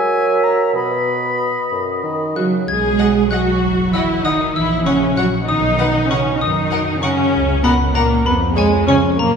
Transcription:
0.00 0.77 F#3 medium
0.00 0.77 A#4 medium
0.00 0.77 E5 medium
0.00 0.45 G#5 medium
0.44 0.74 A#5 medium
0.75 1.54 B2 soft
0.75 2.36 B4 soft
0.75 2.36 D#5 soft
0.75 2.33 B5 medium
1.71 2.01 F#2 soft
2.04 2.38 D#3 soft
2.36 2.68 C#3 soft
2.36 2.65 F#3 soft
2.36 2.44 F#4 medium
2.36 2.66 F#6 soft
2.68 3.47 B1 medium
2.68 3.29 G#3 medium
2.68 3.29 G#4 medium
2.68 3.27 G#6 medium
2.99 3.07 D#5 soft
2.99 3.07 F#5 soft
2.99 3.08 F#5 soft
3.30 3.93 F#3 medium
3.30 3.92 F#4 medium
3.30 3.39 D#5 soft
3.30 3.39 F#5 soft
3.30 3.89 F#6 medium
3.62 4.40 F#1 soft
3.93 4.24 E3 medium
3.93 4.24 E4 medium
3.93 4.01 D#5 soft
3.93 4.02 F#5 soft
3.93 4.22 E6 medium
4.24 4.54 D#3 medium
4.24 4.55 D#4 medium
4.24 4.32 D#5 soft
4.24 4.32 F#5 soft
4.24 4.33 F#5 soft
4.24 4.53 D#6 medium
4.55 5.32 A#1 medium
4.55 4.86 E3 medium
4.55 4.85 E4 medium
4.55 4.84 E6 medium
4.86 5.17 C#3 medium
4.86 5.16 C#4 medium
4.86 4.94 C#5 soft
4.86 4.94 F#5 soft
4.86 5.15 C#6 medium
5.17 5.25 F#3 medium
5.17 5.25 F#4 medium
5.17 5.25 C#5 soft
5.17 5.25 F#5 soft
5.17 5.46 F#6 medium
5.47 6.25 B1 soft
5.47 6.08 D#3 medium
5.47 6.08 D#4 medium
5.47 6.06 D#6 medium
5.79 5.87 B4 soft
5.79 5.87 F#5 soft
6.09 6.17 C#3 medium
6.09 6.40 C#4 medium
6.09 6.18 B4 soft
6.09 6.17 F#5 soft
6.09 6.18 F#5 soft
6.09 6.39 C#6 medium
6.40 7.17 F#2 medium
6.40 7.01 D#3 medium
6.40 7.02 D#4 medium
6.40 6.99 D#6 medium
6.71 6.79 A#4 soft
6.71 6.79 F#5 soft
7.02 7.64 C#3 medium
7.02 7.62 C#4 medium
7.02 7.10 A#4 soft
7.02 7.10 F#5 soft
7.02 7.60 C#6 medium
7.33 8.10 C#2 medium
7.63 7.72 B2 medium
7.63 7.72 B3 medium
7.63 7.72 A#4 soft
7.63 7.71 F#5 soft
7.63 7.72 F#5 soft
7.63 7.93 B5 medium
7.94 8.25 A#2 medium
7.94 8.25 A#3 medium
7.94 8.03 A#4 soft
7.94 8.03 F#5 medium
7.94 8.03 F#5 soft
7.94 8.24 A#5 medium
8.25 9.03 F2 medium
8.25 8.33 B2 medium
8.25 8.34 B3 medium
8.25 8.55 B5 medium
8.56 8.64 G#2 medium
8.56 8.87 G#3 medium
8.56 8.65 C#5 medium
8.56 8.65 G#5 soft
8.56 8.86 G#5 medium
8.87 8.95 C#3 medium
8.87 8.95 C#4 medium
8.87 8.96 C#5 soft
8.87 8.96 G#5 medium
8.87 9.16 C#6 medium
9.18 9.36 F#2 medium
9.18 9.36 A#2 medium
9.18 9.36 A#3 medium
9.18 9.36 A#5 medium

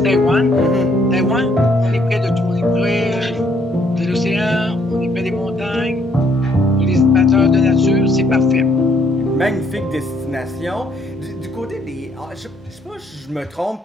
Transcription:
0.00 0.16 C3 soft
0.00 0.59 G#3 soft
0.00 0.13 A#4 medium
0.13 0.52 G#4 medium
0.28 0.78 C3 soft
0.52 0.60 D5 medium
0.58 1.11 G#3 soft
0.58 1.57 C5 medium
0.91 1.24 G3 soft
1.23 1.57 G#3 soft
1.57 3.70 A#2 soft
1.57 2.63 E5 medium
1.92 2.49 A#3 soft
2.28 2.86 F3 soft
2.62 3.22 A#3 soft
2.62 5.52 D5 soft
3.00 3.37 A3 soft
3.36 3.97 A#3 soft
3.73 4.35 F3 soft
4.12 4.75 A#3 soft
4.50 5.15 F3 soft
4.91 5.57 A#3 soft
5.32 5.74 A3 soft
5.73 6.15 A#3 soft
6.14 10.15 C2 soft
6.54 10.55 G2 soft
6.95 10.96 C3 soft
7.38 11.39 E3 soft
7.83 11.84 G3 soft
8.29 12.30 C4 soft
8.77 12.61 E4 soft
9.26 12.61 G4 soft
9.76 12.61 C5 soft

